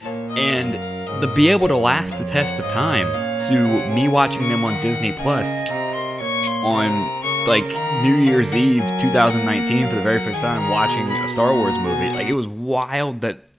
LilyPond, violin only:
\new Staff \with { instrumentName = "Violin" } { \time 4/4 \key bes \minor \tempo 4 = 58 des''16 ees''16 f''8 ees''8 des''16 ees''16 f''16 ges''16 ees''8 f''8 ges''16 aes''16 | bes''16 des'''16 ges''8 aes''8 bes''16 c'''16 des'''16 c'''16 bes''8 des'''16 c'''16 bes''8 | \key ees \minor f''16 ges''16 aes''8 ges''8 f''16 ges''16 aes''16 bes''8 ces'''16 bes''8 aes''16 ges''16 | }